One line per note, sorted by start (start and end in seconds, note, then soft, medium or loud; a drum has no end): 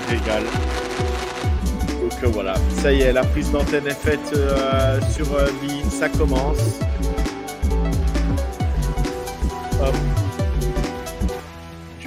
0.00 1.44 C4 medium
0.00 1.45 B4 medium
0.00 6.36 B4 medium
0.00 2.55 E5 medium
0.00 1.45 B5 medium
0.00 clap medium
0.00 riser medium
0.05 clap medium
0.09 0.24 F#4 loud
0.09 0.24 G4 loud
0.09 0.24 B4 loud
0.09 0.28 F#5 loud
0.09 kick loud
0.09 clap loud
0.09 closed hi-hat medium
0.16 clap medium
0.24 clap medium
0.28 clap medium
0.32 0.46 F#4 loud
0.32 0.46 G4 medium
0.32 0.46 B4 loud
0.32 0.51 F#5 loud
0.32 clap loud
0.32 open hi-hat loud
0.39 clap medium
0.46 clap medium
0.50 0.69 F#4 loud
0.50 0.69 G4 medium
0.50 0.69 B4 loud
0.50 clap medium
0.50 swell medium
0.54 0.73 F#5 loud
0.54 kick loud
0.54 clap loud
0.54 closed hi-hat medium
0.61 clap medium
0.69 clap medium
0.73 0.91 F#4 loud
0.73 0.91 G4 medium
0.73 0.91 B4 loud
0.73 0.95 F#5 loud
0.73 clap loud
0.76 clap loud
0.76 open hi-hat loud
0.84 clap loud
0.91 clap medium
0.91 closed hi-hat medium
0.95 1.18 F#5 loud
0.95 clap loud
0.99 1.14 F#4 loud
0.99 1.14 G4 loud
0.99 1.14 B4 loud
0.99 kick loud
0.99 clap loud
0.99 open hi-hat medium
1.06 clap medium
1.13 clap medium
1.17 1.36 F#4 loud
1.17 1.36 G4 medium
1.17 1.36 B4 loud
1.17 1.40 F#5 loud
1.17 clap loud
1.21 clap loud
1.21 open hi-hat loud
1.28 clap loud
1.36 clap medium
1.36 closed hi-hat soft
1.40 8.61 C#5 medium
1.40 1.63 F#5 loud
1.40 8.61 C#6 medium
1.40 kick loud
1.40 clap loud
1.40 impact medium
1.40 shaker soft
1.44 5.02 D4 medium
1.44 closed hi-hat medium
1.58 1.75 B1 medium
1.58 cross-stick medium
1.66 1.81 B3 medium
1.66 1.81 D4 medium
1.66 1.81 A4 loud
1.66 open hi-hat loud
1.66 shaker medium
1.80 1.87 B1 medium
1.80 1.97 F#5 medium
1.80 cross-stick soft
1.80 shaker medium
1.88 2.03 B3 medium
1.88 2.03 D4 medium
1.88 2.03 A4 loud
1.88 snare loud
1.88 closed hi-hat medium
1.88 shaker soft
2.11 2.30 F#5 medium
2.11 open hi-hat loud
2.11 shaker medium
2.25 2.32 E2 medium
2.25 cross-stick medium
2.25 shaker soft
2.32 2.48 B3 medium
2.32 2.48 D4 medium
2.32 2.48 A4 loud
2.32 5.96 A5 medium
2.32 closed hi-hat medium
2.32 shaker soft
2.48 2.64 F#5 loud
2.55 2.98 B1 medium
2.55 2.68 B3 loud
2.55 2.68 D4 medium
2.55 2.68 A4 loud
2.55 kick loud
2.55 open hi-hat loud
2.55 shaker medium
2.70 2.89 B3 medium
2.70 2.89 D4 medium
2.70 2.89 A4 loud
2.70 closed hi-hat medium
2.70 shaker soft
2.78 2.93 G5 medium
2.78 snare loud
2.78 closed hi-hat medium
2.78 shaker soft
2.93 3.43 B3 medium
2.93 3.43 D4 medium
2.93 3.43 A4 medium
3.00 3.12 F#1 loud
3.00 3.15 E5 medium
3.00 open hi-hat loud
3.00 shaker medium
3.15 shaker medium
3.23 3.42 D5 loud
3.23 kick loud
3.23 closed hi-hat medium
3.23 shaker soft
3.37 3.54 B1 loud
3.37 cross-stick medium
3.45 3.60 B3 medium
3.45 3.60 D4 medium
3.45 3.60 A4 loud
3.45 open hi-hat loud
3.45 shaker medium
3.59 3.66 B1 medium
3.59 3.76 D5 medium
3.59 cross-stick soft
3.59 snare medium
3.59 shaker medium
3.67 3.82 B3 medium
3.67 3.82 D4 medium
3.67 3.82 A4 loud
3.67 snare loud
3.67 closed hi-hat medium
3.67 shaker soft
3.90 4.09 E5 medium
3.90 open hi-hat loud
3.90 shaker medium
4.04 4.11 E2 medium
4.04 cross-stick medium
4.04 shaker medium
4.12 4.27 B3 medium
4.12 4.27 D4 medium
4.12 4.27 A4 loud
4.12 closed hi-hat medium
4.12 shaker soft
4.27 4.43 D5 loud
4.34 4.47 B3 loud
4.34 4.47 D4 medium
4.34 4.47 A4 loud
4.34 kick loud
4.34 open hi-hat loud
4.34 shaker loud
4.49 4.55 A1 medium
4.49 4.68 B3 loud
4.49 4.68 D4 medium
4.49 4.68 A4 loud
4.49 closed hi-hat medium
4.49 shaker medium
4.57 4.72 E5 medium
4.57 snare loud
4.57 open hi-hat medium
4.57 shaker soft
4.72 5.01 B3 medium
4.72 5.01 D4 medium
4.72 5.01 A4 medium
4.72 kick loud
4.79 5.12 A2 loud
4.79 4.94 C#5 medium
4.79 open hi-hat loud
4.79 shaker medium
4.94 shaker medium
5.02 9.02 C#4 medium
5.02 5.21 E5 loud
5.02 kick loud
5.02 closed hi-hat medium
5.02 shaker soft
5.12 9.84 A4 medium
5.16 5.33 A1 loud
5.16 cross-stick medium
5.24 5.39 C#4 medium
5.24 5.39 G4 medium
5.24 5.39 A4 loud
5.24 open hi-hat loud
5.24 shaker loud
5.38 5.45 A1 medium
5.38 5.55 E5 loud
5.38 cross-stick soft
5.38 shaker medium
5.46 5.61 C#4 loud
5.46 5.61 G4 medium
5.46 5.61 A4 loud
5.46 snare loud
5.46 closed hi-hat medium
5.46 shaker soft
5.69 5.88 F#5 medium
5.69 open hi-hat loud
5.69 shaker medium
5.83 5.90 C#2 medium
5.83 8.38 G5 medium
5.83 cross-stick medium
5.83 shaker medium
5.91 6.06 C#4 medium
5.91 6.06 G4 medium
5.91 6.06 A4 loud
5.91 closed hi-hat medium
5.91 shaker soft
6.06 6.22 E5 loud
6.14 6.56 A1 medium
6.14 6.26 C#4 loud
6.14 6.26 G4 medium
6.14 6.26 A4 loud
6.14 kick loud
6.14 open hi-hat loud
6.14 shaker loud
6.28 6.47 C#4 medium
6.28 6.47 G4 medium
6.28 6.47 A4 loud
6.28 closed hi-hat medium
6.28 shaker medium
6.36 6.51 F#5 medium
6.36 snare loud
6.36 closed hi-hat medium
6.36 shaker soft
6.51 7.01 C#4 medium
6.51 7.01 G4 medium
6.51 7.01 A4 medium
6.59 6.70 A2 loud
6.59 6.74 D5 medium
6.59 open hi-hat loud
6.59 shaker loud
6.73 shaker medium
6.81 7.00 E5 loud
6.81 kick loud
6.81 closed hi-hat medium
6.81 shaker soft
6.95 7.12 A1 loud
6.95 cross-stick medium
7.02 7.18 C#4 loud
7.02 7.18 G4 medium
7.02 7.18 A4 loud
7.02 open hi-hat loud
7.02 shaker medium
7.18 7.24 A1 medium
7.18 7.34 E5 loud
7.18 cross-stick soft
7.18 snare medium
7.18 shaker soft
7.26 7.41 C#4 medium
7.26 7.40 G4 medium
7.26 7.40 A4 loud
7.26 snare loud
7.26 closed hi-hat medium
7.26 shaker soft
7.48 7.67 F#5 medium
7.48 open hi-hat loud
7.48 shaker loud
7.63 7.69 C#2 medium
7.63 cross-stick medium
7.63 shaker medium
7.70 8.35 A1 medium
7.70 7.85 C#4 medium
7.70 7.85 G4 medium
7.70 7.85 A4 loud
7.70 closed hi-hat medium
7.70 shaker soft
7.85 8.01 E5 loud
7.93 8.26 C#4 medium
7.93 8.26 G4 medium
7.93 8.26 A4 loud
7.93 kick loud
7.93 open hi-hat loud
7.93 shaker loud
8.07 closed hi-hat medium
8.07 shaker medium
8.15 8.30 D5 medium
8.15 snare loud
8.15 open hi-hat medium
8.15 shaker soft
8.30 8.36 C#4 loud
8.30 8.36 G4 medium
8.30 8.36 B4 loud
8.30 kick loud
8.37 11.40 B3 medium
8.37 8.52 F#4 medium
8.37 8.52 G4 medium
8.37 8.52 B4 medium
8.37 8.53 C#5 medium
8.37 open hi-hat medium
8.37 shaker loud
8.52 shaker medium
8.60 11.40 B4 medium
8.60 8.79 F#5 medium
8.60 11.40 B5 medium
8.60 kick loud
8.60 closed hi-hat medium
8.60 shaker soft
8.75 8.91 G1 loud
8.75 cross-stick medium
8.82 8.97 F#4 medium
8.82 8.97 G4 medium
8.82 11.40 G4 medium
8.82 8.97 B4 loud
8.82 open hi-hat loud
8.82 shaker medium
8.97 9.03 G1 medium
8.97 9.13 F#5 medium
8.97 cross-stick soft
8.97 shaker soft
9.05 9.20 F#4 loud
9.05 9.20 G4 medium
9.05 9.20 B4 loud
9.05 snare loud
9.05 closed hi-hat medium
9.05 shaker soft
9.20 11.40 F#5 medium
9.27 9.46 G5 medium
9.27 open hi-hat loud
9.27 shaker medium
9.42 9.48 B1 medium
9.42 cross-stick medium
9.42 shaker soft
9.50 9.64 F#4 medium
9.50 9.64 G4 medium
9.50 9.64 B4 loud
9.50 closed hi-hat medium
9.50 shaker soft
9.64 9.80 F#5 medium
9.72 10.14 G1 medium
9.72 9.84 F#4 loud
9.72 9.84 G4 medium
9.72 9.84 B4 loud
9.72 kick loud
9.72 open hi-hat loud
9.72 shaker loud
9.86 10.05 F#4 medium
9.86 10.05 G4 medium
9.86 10.05 B4 loud
9.86 closed hi-hat medium
9.86 shaker soft
9.94 10.09 G5 medium
9.94 snare loud
9.94 closed hi-hat medium
9.94 shaker soft
10.09 10.60 F#4 medium
10.09 10.60 G4 medium
10.09 10.60 B4 medium
10.17 10.28 G2 loud
10.17 10.32 E5 medium
10.17 open hi-hat loud
10.17 shaker medium
10.31 shaker medium
10.39 10.58 D5 loud
10.39 kick loud
10.39 closed hi-hat medium
10.39 shaker soft
10.54 10.70 G1 loud
10.54 cross-stick medium
10.61 10.76 F#4 medium
10.61 10.76 G4 medium
10.61 10.76 B4 loud
10.61 open hi-hat loud
10.61 shaker medium
10.76 10.82 G1 medium
10.76 10.92 D5 medium
10.76 cross-stick soft
10.76 snare medium
10.76 shaker soft
10.83 10.99 F#4 medium
10.83 10.99 G4 medium
10.83 10.99 B4 loud
10.83 snare loud
10.83 closed hi-hat medium
10.83 shaker soft
11.06 11.25 E5 medium
11.06 open hi-hat loud
11.06 shaker loud
11.20 11.27 B1 medium
11.20 cross-stick medium
11.20 shaker medium
11.29 11.40 F#4 loud
11.29 11.40 G4 medium
11.29 11.40 B4 loud
11.29 closed hi-hat medium
11.29 shaker soft